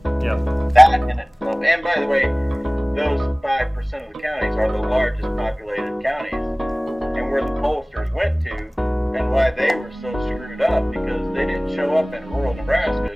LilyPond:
<<
  \new Staff \with { instrumentName = "Clean electric guitar" } { \time 4/4 \key cis \dorian \tempo 4 = 110 <e' b'>16 r16 <fis' dis''>16 <e' cis''>16 <e' b'>16 r16 <e' cis''>16 <fis' dis''>16 r8 <e' cis''>16 r8 <dis' b'>16 <e' cis''>16 r16 | <b gis'>16 r16 <e' cis''>16 <dis' b'>16 <b gis'>16 r16 <e' cis''>16 <fis' dis''>16 r8 <e' cis''>16 r8. <dis' b'>16 r16 | <dis' b'>16 r16 <fis' dis''>16 <e' cis''>16 <dis' b'>16 r16 <e' cis''>16 <fis' dis''>16 r8 <e' cis''>16 r8 <dis' b'>16 <fis' cis''>16 r16 | <cis' ais'>16 r16 <b gis'>16 <b gis'>16 <cis' ais'>16 r16 <cis' ais'>16 <e' cis''>16 r8 <fis' dis''>16 r8. <e' cis''>16 r16 |
r1 | r1 | }
  \new Staff \with { instrumentName = "Tine electric piano" } { \time 4/4 \key cis \dorian <gis cis' e' b'>8. <gis cis' e' b'>16 r8 <gis cis' e' b'>8 r8 <gis cis' e' b'>8 r8 <gis cis' e' b'>8 | <gis cis' e' b'>8. <gis cis' e' b'>8. <gis cis' e' b'>8 r2 | <gis dis' fis' b'>8. <gis dis' fis' b'>16 r8 <gis dis' fis' b'>8 r8 <gis dis' fis' b'>8 r8 <ais dis' fis' cis''>8 | <ais dis' fis' cis''>8. <ais dis' fis' cis''>8. <ais dis' fis' cis''>8 r2 |
<gis dis' fis' b'>8. <gis dis' fis' b'>16 r8 <gis dis' fis' b'>8 r8 <gis dis' fis' b'>8 r8 <gis dis' fis' b'>8 | <fis cis' dis' ais'>8. <fis cis' dis' ais'>8. <fis cis' dis' ais'>8 r4. <gis b dis' b'>8 | }
  \new Staff \with { instrumentName = "Ambient pad" } { \time 4/4 \key cis \dorian << { r1 | r1 | r1 | r1 |
dis'1~ | dis'1 | } \\ { r1 | r1 | r1 | r1 |
<gis b>1 | <fis cis'>2.~ <fis cis'>8 <gis b>8 | } >> }
  \new Staff \with { instrumentName = "Sub bass" } { \clef bass \time 4/4 \key cis \dorian cis,4. b,,8. r4. r16 | cis,8. b,,8. cis,8. r16 gis,,8. r8. | gis,,4. fis,,8. r4 r16 dis,,8~ | dis,,8 r16 dis,,8. fis,,8. r16 ais,,8 dis,8 dis,,16 r16 |
b,,8. b,,8. r4 fis,,8 r8 ais,,8 | dis,,8. dis,,8. r4 ais,,8 fis,,8 gis,,8 | }
>>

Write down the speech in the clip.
Yep. That in itself. And by the way, those five percent of the counties are the largest populated counties, and where the pollsters went to and why they were so screwed up because they didn't show up in rural Nebraska